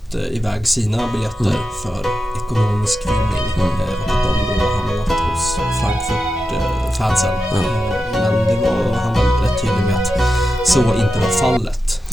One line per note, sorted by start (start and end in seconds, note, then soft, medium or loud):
0.98 1.51 F#4 medium
0.98 1.51 B4 medium
0.98 1.52 C#5 medium
0.98 1.52 D#5 medium
1.51 2.03 F#4 medium
1.51 2.03 B4 soft
1.51 2.03 C#5 soft
1.51 2.04 D#5 soft
2.04 2.54 F#4 medium
2.04 2.55 B4 medium
2.04 2.55 C#5 medium
2.04 2.56 D#5 medium
2.55 2.82 F#4 medium
2.55 2.82 B4 soft
2.55 2.82 C#5 medium
2.55 2.82 D#5 medium
2.83 3.06 B4 soft
2.83 3.06 C#5 soft
2.83 3.05 D#5 soft
3.05 3.38 B1 medium
3.05 3.57 F#4 medium
3.05 3.59 B4 medium
3.05 3.32 C#5 medium
3.05 3.58 C#5 medium
3.05 3.58 D#5 medium
3.35 3.55 D#5 medium
3.56 3.89 F#2 medium
3.56 3.85 F#4 medium
3.56 3.86 B4 medium
3.56 3.83 C#5 medium
3.60 3.86 C#5 medium
3.60 3.86 D#5 medium
3.87 4.08 B4 soft
3.87 4.03 B4 medium
3.87 4.08 C#5 soft
3.87 4.07 D#5 soft
4.03 4.40 B1 medium
4.03 4.08 E5 medium
4.08 4.58 F#4 medium
4.08 4.60 B4 medium
4.08 4.58 C#5 medium
4.08 4.59 D#5 medium
4.14 4.89 D#5 medium
4.56 4.90 D#2 medium
4.56 4.86 F#4 medium
4.56 4.87 B4 medium
4.56 4.86 C#5 medium
4.61 4.85 D#5 medium
4.86 5.08 B4 soft
4.86 5.09 C#5 soft
4.86 5.09 D#5 soft
5.07 5.40 E2 medium
5.07 5.57 E4 medium
5.07 5.56 G#4 medium
5.07 5.58 B4 medium
5.07 5.58 E5 medium
5.37 5.58 B4 medium
5.57 5.91 B1 medium
5.57 6.07 E4 medium
5.57 6.08 G#4 soft
5.57 6.09 B4 medium
5.57 6.09 E5 medium
5.57 5.86 G#5 medium
5.88 5.94 F#5 medium
5.93 5.99 G#5 medium
5.98 6.37 F#5 medium
6.08 6.42 E2 medium
6.08 6.58 E4 medium
6.08 6.59 G#4 medium
6.08 6.59 B4 medium
6.08 6.60 E5 medium
6.38 6.89 E5 medium
6.58 6.92 B1 medium
6.58 7.09 E4 soft
6.58 7.09 G#4 soft
6.58 7.07 B4 soft
6.58 7.10 E5 medium
7.09 7.44 F#2 medium
7.09 7.61 F#4 medium
7.09 7.62 B4 medium
7.09 7.63 C#5 medium
7.09 7.63 F#5 medium
7.13 7.39 C#5 medium
7.42 7.65 D#5 medium
7.61 7.96 C#2 medium
7.61 7.91 F#4 medium
7.61 7.92 B4 medium
7.61 7.90 C#5 medium
7.61 7.89 F#5 medium
7.65 7.93 C#5 medium
7.91 8.13 B4 soft
7.91 8.16 B4 medium
7.91 8.12 C#5 soft
7.91 8.13 F#5 soft
8.13 8.47 F#2 medium
8.13 8.63 F#4 medium
8.13 8.64 A#4 medium
8.13 8.64 C#5 medium
8.13 8.94 C#5 medium
8.13 8.65 F#5 medium
8.63 8.98 F#2 medium
8.63 8.93 F#4 medium
8.63 8.94 A#4 medium
8.63 8.93 C#5 medium
8.63 8.92 F#5 medium
8.93 9.15 A#4 soft
8.93 9.16 C#5 soft
8.93 9.15 F#5 soft
9.14 9.48 B1 medium
9.14 9.65 F#4 medium
9.14 9.65 B4 medium
9.14 9.42 B4 medium
9.14 9.65 D#5 medium
9.14 9.67 F#5 medium
9.44 9.55 D#5 medium
9.56 9.67 C#5 medium
9.65 9.98 F#2 medium
9.65 9.94 F#4 medium
9.65 9.95 B4 medium
9.65 10.07 B4 medium
9.65 9.95 D#5 medium
9.65 9.95 F#5 medium
9.96 10.17 B4 soft
9.96 10.19 D#5 soft
9.96 10.18 F#5 soft
10.09 10.19 C#5 medium
10.15 10.49 B1 medium
10.15 10.68 F#4 medium
10.15 10.68 B4 medium
10.15 10.69 F#5 medium
10.20 10.94 B4 medium
10.20 10.69 D#5 medium
10.68 11.02 G1 medium
10.68 10.97 F#4 soft
10.68 10.97 B4 medium
10.68 11.07 C#5 medium
10.68 10.98 D#5 medium
10.68 10.98 F#5 medium
10.99 11.22 B4 soft
10.99 11.22 D#5 soft
10.99 11.21 F#5 soft
11.11 11.21 D#5 medium
11.18 11.52 F#1 medium
11.18 11.57 A#4 medium
11.22 11.57 F#4 medium
11.22 11.57 A#4 medium
11.22 11.57 C#5 medium
11.22 11.57 F5 medium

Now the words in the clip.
eh, iväg sina biljetter Mm. för ekonomisk vinning Mm. eh, och att de då hamnat hos Frankfurt-fansen. Ja. Eh, Men det var han väl rätt tydlig med att så inte var fallet.